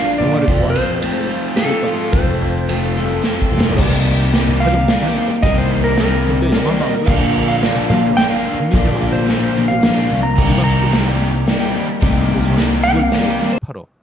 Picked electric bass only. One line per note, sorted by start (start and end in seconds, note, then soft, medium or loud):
0.21 0.46 A#1 medium
0.48 0.73 F1 medium
2.14 3.19 F1 medium
3.52 3.77 F1 medium
3.79 4.85 C2 loud
5.43 6.49 C2 medium
7.08 8.14 A#1 loud
8.73 9.79 A#1 loud
9.84 10.08 A#1 medium
10.12 10.36 C2 medium
10.38 11.44 C2 medium
12.03 13.08 C2 medium